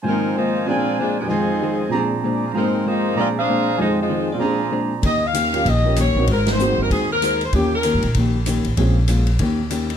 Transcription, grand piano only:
0.03 G#2 D#3 F3 A#3
0.07 C4
0.66 A#2 F3 G#3 C4 D4
1.23 F2 F3
1.28 G#3 D#4
1.33 G5
1.61 G#4
1.76 C5
1.89 A#2 F3 C4 D4
1.94 G#4
2.53 G#2 F3 A#3 C4
2.58 G#4
3.14 A#2 F3 C4 D4
3.19 G#4
3.78 F2 F3 G#3 D#4 G5
4.35 A#2 F3
4.40 C4 D4
4.46 G#4
5.53 A#3 C#4 F4 G4
5.84 A#3 C#4 F4 G4
6.17 A#3 C4 D#4 F#4
6.59 A#3 C4 D#4 F#4
7.53 A#3 C#4 F4 G4
8.78 C4 C#4 F4 G#4

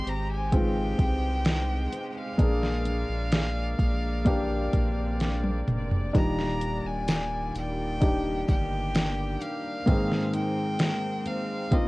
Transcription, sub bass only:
0.06 G#1
0.99 C2
2.39 A#1
3.09 A#1
3.79 A#1
4.73 A#1
5.68 F1
6.14 D#1
6.85 D#1
7.55 D#1
8.48 G1

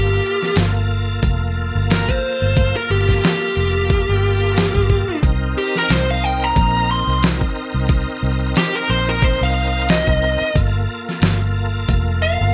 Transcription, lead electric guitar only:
Already playing: G4
1.92 A#4
2.11 C5
2.76 A#4
2.91 G4
3.26 G4
5.58 G4
5.77 A#4
5.92 C5
6.11 F5
6.24 G5
6.44 A#5
6.91 C6
8.58 G4
8.75 A#4
8.90 C5
9.10 A#4
9.24 C5
9.43 F5
9.90 D#5
12.22 F5

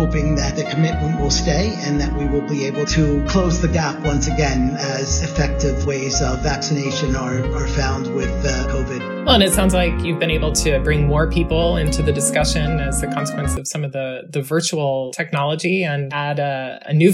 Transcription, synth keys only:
Already playing: D#5
0.65 F5
0.91 F#5
2.74 D#5
3.26 D#5
4.04 F#5
4.24 F#5
4.30 F5
4.82 C#5
5.35 C#5
6.13 F5
6.85 C#5
6.91 C5
7.37 C5
7.43 A#4
8.21 C#5
8.48 C#5
9.00 C5
9.52 A#4
11.61 C5
11.87 C#5
12.65 F5
13.18 D#5
13.44 C#5

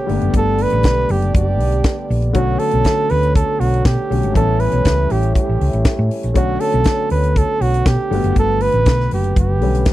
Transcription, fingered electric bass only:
0.09 G1
0.22 F#1
0.33 G1
0.73 A1
0.84 B1
1.10 F#1
1.35 F#1
1.60 B1
2.10 A#1
2.35 B1
2.73 B1
3.11 D2
3.60 B1
3.86 B2
4.11 B1
4.24 G#1
4.36 A1
4.73 B1
4.85 C#2
5.11 A1
5.49 A1
5.61 C#2
5.74 A1
5.99 A2
6.24 A#1
6.36 B1
6.74 B1
7.11 D2
7.61 B1
7.86 B2
8.11 G1
8.24 F#1
8.36 G1
8.74 A1
8.87 B1
9.13 F#1
9.37 F#1
9.62 B1

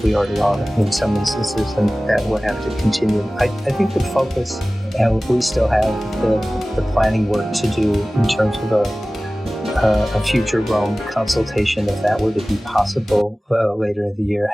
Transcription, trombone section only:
0.35 D#3 F3 G#3 C4
0.54 F3 G#3 C4 D#4
0.85 D#3 G#3 C4 G4
0.97 F3 C4 D#4 G#4
1.27 F3 C4 D4 G#4
1.45 F3 C4 D4 G4
1.76 G#3 C4 D4 F4
1.88 F3 G#3 B3 D#4
2.07 G#3 B3 D#4 F4
2.80 D#3 G3 A#3 C4
2.99 G3 A#3 C4 D#4
3.28 A#3 C4 D#4 F4
3.70 F3 A#3 C#4 G4
3.90 F3 A#3 C#4 G4
3.99 G3 A#3 C#4 F4
5.21 D#3 F3 G#3 C4
5.42 F3 G#3 C4 D#4
5.72 D#3 G#3 C4 G4
5.85 F3 C4 D#4 G#4
6.16 E3 B3 C#4 G#4
6.35 E3 B3 C#4 F#4
6.63 G#3 B3 C#4 E4
6.76 E3 G#3 C4 D#4
6.93 G#3 A#3 C#4 E4
7.63 D#3 F3 G#3 C4
7.83 F3 G#3 C4 D#4
8.13 F3 C4 D#4 G4
8.44 F3 A#3 C#4 G#4
8.75 G#3 A#3 C#4 F4
9.04 D#3 A#3 C#4 G4

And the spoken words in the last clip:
We already are in some instances, and that will have to continue. I, I think the focus, and we still have the the planning work to do in terms of a a future Rome consultation, if that were to be possible uh, later in the year,